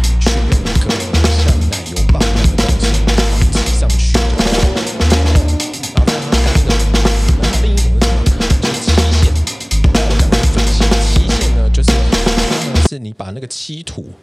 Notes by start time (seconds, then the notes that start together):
Already playing: A#1
0.04 closed hi-hat
0.26 snare, closed hi-hat
0.52 D#1, kick, closed hi-hat
0.65 snare
0.75 kick, closed hi-hat
0.89 snare
1.00 closed hi-hat
1.13 D#2, snare
1.24 snare, closed hi-hat
1.38 snare
1.48 kick, closed hi-hat
1.61 closed hi-hat
1.73 closed hi-hat
1.86 closed hi-hat
1.96 G#1, closed hi-hat
2.09 kick
2.20 snare, closed hi-hat
2.35 snare
2.44 kick, closed hi-hat
2.58 snare, closed hi-hat
2.69 G#1, kick, closed hi-hat
2.82 snare
2.94 closed hi-hat
3.07 snare
3.17 snare, open hi-hat
3.42 kick, closed hi-hat
3.55 snare
3.66 A#1, closed hi-hat
3.90 closed hi-hat
4.14 snare, closed hi-hat
4.38 D#1, snare, open hi-hat
4.45 snare, open hi-hat
4.51 snare, open hi-hat
4.58 snare, open hi-hat
4.63 kick, closed hi-hat
4.76 snare
4.87 closed hi-hat
5.00 D#2, snare
5.10 snare, closed hi-hat
5.25 snare
5.35 kick, closed hi-hat
5.48 closed hi-hat
5.60 closed hi-hat
5.73 closed hi-hat
5.83 closed hi-hat
5.97 kick
6.07 snare, closed hi-hat
6.22 closed hi-hat
6.32 B1, snare, open hi-hat
6.45 snare
6.55 G#1, kick, closed hi-hat
6.69 snare
6.79 closed hi-hat
6.94 snare
7.05 snare, open hi-hat
7.28 kick, closed hi-hat
7.42 snare
7.53 A#1, closed hi-hat
7.77 closed hi-hat
8.02 snare, closed hi-hat
8.26 D#1, kick, closed hi-hat
8.40 snare
8.50 kick, closed hi-hat
8.63 snare
8.74 closed hi-hat
8.87 D#2, snare
8.98 snare, closed hi-hat
9.12 snare
9.22 kick, closed hi-hat
9.35 closed hi-hat
9.47 closed hi-hat
9.60 closed hi-hat
9.71 G#1, closed hi-hat
9.84 kick
9.95 snare, closed hi-hat
10.09 snare
10.19 kick, closed hi-hat
10.32 snare, closed hi-hat
10.43 G#1, kick, closed hi-hat
10.57 snare
10.67 closed hi-hat
10.80 snare
10.91 snare, open hi-hat
11.16 kick, closed hi-hat
11.29 snare
11.40 A#1, closed hi-hat
11.88 snare, closed hi-hat
12.12 D#1, snare, open hi-hat
12.25 snare, open hi-hat
12.37 snare, open hi-hat
12.50 snare
12.62 closed hi-hat
12.74 D#2, snare